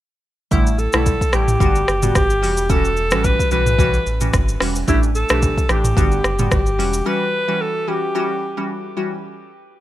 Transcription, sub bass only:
0.52 0.88 A1 loud
0.94 1.17 B1 medium
1.33 1.57 A1 loud
1.60 1.84 G1 loud
1.88 2.12 F#1 medium
2.15 2.44 G1 loud
2.42 3.13 E1 loud
3.12 3.36 A1 medium
3.52 3.99 B1 loud
4.06 4.30 A1 medium
4.34 4.57 G1 loud
4.61 4.84 E1 medium
4.88 5.25 A1 loud
5.30 5.54 B1 medium
5.70 5.93 A1 loud
5.97 6.21 G1 loud
6.24 6.48 F#1 medium
6.52 6.80 G1 loud
6.79 7.03 E1 loud

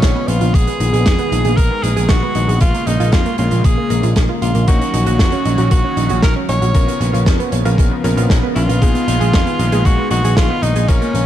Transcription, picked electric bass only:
0.02 0.14 A#1 loud
0.28 0.40 A#1 loud
0.41 0.53 A#1 medium
0.80 0.92 A#1 medium
0.93 1.04 A#1 medium
1.06 1.17 F2 loud
1.32 1.43 A#1 loud
1.45 1.56 A#1 medium
1.84 1.95 A#1 medium
1.97 2.08 A#1 medium
2.35 2.47 A#1 medium
2.48 2.60 A#1 medium
2.87 2.99 A#1 medium
3.00 3.11 A#1 medium
3.13 3.24 F2 loud
3.39 3.50 A#1 loud
3.52 3.63 A#1 medium
3.64 3.76 A#1 loud
3.90 4.02 A#1 loud
4.03 4.15 A#1 medium
4.16 4.28 A#1 loud
4.42 4.54 A#1 medium
4.55 4.66 A#1 medium
4.68 4.79 A#1 loud
4.94 5.05 A#1 medium
5.07 5.18 A#1 medium
5.20 5.31 F2 loud
5.46 5.57 A#1 loud
5.58 5.70 A#1 medium
5.71 5.83 A#1 loud
5.97 6.09 A#1 medium
6.10 6.22 A#1 medium
6.49 6.60 A#1 medium
6.62 6.73 A#1 medium
7.01 7.12 A#1 loud
7.14 7.25 A#1 medium
7.26 7.38 F2 loud
7.53 7.64 A#1 loud
7.65 7.77 A#1 medium
7.78 7.90 A#1 loud
8.04 8.16 A#1 medium
8.17 8.29 A#1 medium
8.56 8.68 A#1 medium
8.69 8.80 A#1 medium
8.82 8.93 A#1 loud
9.08 9.19 A#1 loud
9.20 9.32 A#1 medium
9.33 9.45 F2 loud
9.59 9.71 A#1 loud
9.72 9.84 A#1 medium
9.85 9.97 A#1 loud
10.11 10.22 A#1 medium
10.24 10.35 A#1 medium
10.37 10.48 A#1 loud
10.63 10.74 A#1 medium
10.75 10.87 A#1 medium
11.14 11.26 A#1 loud

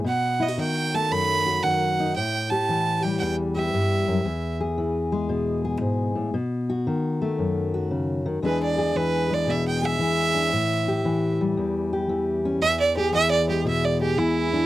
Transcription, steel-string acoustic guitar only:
0.04 0.57 B2 medium
0.40 0.48 E4 medium
0.48 1.45 F#4 medium
0.58 1.62 D#3 medium
0.94 2.13 A3 medium
1.11 2.13 F#2 medium
1.46 2.13 F#4 medium
1.64 2.13 D#3 medium
2.00 2.14 D#4 medium
2.17 3.20 A2 medium
2.51 3.55 G4 medium
2.69 4.23 E3 medium
3.04 4.25 G3 medium
3.21 3.73 E2 medium
3.57 4.23 G4 medium
3.74 4.08 G2 medium
4.08 4.25 F#2 medium
4.25 5.81 E2 medium
4.61 5.63 G#4 medium
4.78 6.32 E3 medium
5.12 6.32 G#3 medium
5.29 6.15 B2 medium
5.65 6.32 G#4 medium
5.81 6.16 G#2 soft
6.15 6.33 A2 medium
6.34 6.86 B2 medium
6.69 7.73 F#4 medium
6.87 8.24 D#3 medium
7.22 8.41 A3 medium
7.39 8.41 F#2 medium
7.74 8.41 F#4 medium
7.91 8.26 C#3 soft
8.26 8.42 D#3 medium
8.42 10.52 E2 medium
8.42 8.95 E3 medium
8.42 9.29 G#3 medium
8.42 10.33 D4 medium
8.42 8.77 G#4 medium
8.78 9.82 G#4 medium
8.96 9.99 E3 medium
9.30 10.50 G#3 medium
9.47 10.00 B2 medium
9.83 10.50 G#4 medium
10.00 11.05 E3 medium
10.35 10.50 D4 medium
10.53 11.57 A2 medium
10.88 11.92 G4 medium
11.05 12.09 E3 medium
11.41 12.62 G3 medium
11.57 12.60 E2 medium
11.93 12.60 G4 medium
12.09 13.13 E3 medium
12.45 12.60 C#4 medium
12.62 14.65 E2 medium
12.97 14.01 G#4 medium
13.14 14.17 E3 medium
13.49 14.65 G#3 medium
13.65 14.17 B2 medium
14.02 14.65 G#4 medium
14.17 14.65 E3 medium
14.53 14.65 D4 medium

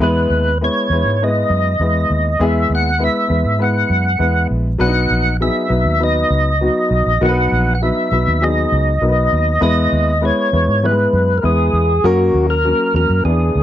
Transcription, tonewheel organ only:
0.03 0.58 B4 medium
0.64 1.24 C#5 medium
1.24 2.46 D#5 medium
2.43 2.73 E5 loud
2.75 3.04 F#5 medium
3.04 3.64 E5 medium
3.62 4.47 F#5 medium
4.81 5.37 F#5 loud
5.42 6.03 E5 medium
6.04 7.26 D#5 medium
7.23 7.74 F#5 loud
7.75 7.82 F#5 medium
7.83 8.44 E5 medium
8.43 9.62 D#5 medium
9.63 10.25 D#5 loud
10.25 10.86 C#5 medium
10.86 11.39 B4 medium
11.38 11.44 A#4 medium
11.45 12.07 G#4 medium
12.05 12.47 F#4 medium
12.50 12.95 A#4 loud
12.96 13.24 A#4 medium
13.25 13.63 G#4 medium

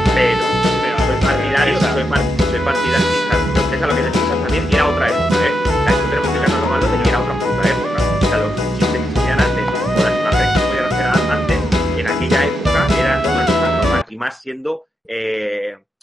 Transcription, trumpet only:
0.00 1.21 A4 loud
1.22 2.13 G#4 medium
2.40 3.87 B4 loud
4.73 5.13 D5 loud
5.12 5.30 E5 loud
5.30 5.71 B4 loud
5.70 5.90 A4 loud
5.89 6.29 B4 medium
6.27 6.47 F#4 medium
6.48 6.69 A4 medium
6.67 6.87 B4 medium
6.86 7.07 A4 medium
7.06 7.47 G#4 medium
7.45 7.86 B4 medium
7.84 8.23 D5 medium
8.24 8.56 D#5 medium
9.16 9.42 G#4 medium
9.40 9.88 B4 medium
9.87 10.35 D#5 loud
10.34 10.58 F#5 loud
10.57 10.93 D#5 loud
10.92 11.14 F#5 loud
11.16 11.69 D#5 medium
12.66 12.87 D5 loud
12.89 13.29 E5 loud
13.28 13.49 F#5 loud
13.47 13.85 E5 loud
13.84 14.02 D5 loud

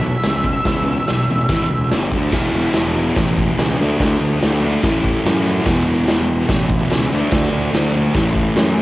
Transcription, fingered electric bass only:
0.00 0.13 B1 medium
0.24 0.56 C#2 medium
0.65 0.98 C#2 medium
1.09 1.25 B1 medium
1.29 1.45 A1 medium
1.49 1.65 G#1 medium
1.70 1.93 C#2 medium
1.91 2.13 G1 medium
2.12 2.28 D2 medium
2.32 2.49 E1 loud
2.54 2.71 E1 loud
2.75 3.09 E1 loud
3.17 3.50 A1 medium
3.58 3.75 C#2 loud
3.79 3.96 D2 medium
4.00 4.17 D2 medium
4.21 4.38 D2 loud
4.43 4.76 D2 loud
4.83 5.17 A1 medium
5.25 5.59 F#2 loud
5.66 5.83 E1 medium
5.87 6.04 E1 loud
6.08 6.42 E1 loud
6.49 6.83 A1 medium
6.92 7.09 C#2 loud
7.12 7.29 D2 medium
7.32 7.49 D2 medium
7.52 7.70 D2 loud
7.73 8.08 D2 medium
8.15 8.49 A1 medium
8.56 8.82 F#2 loud

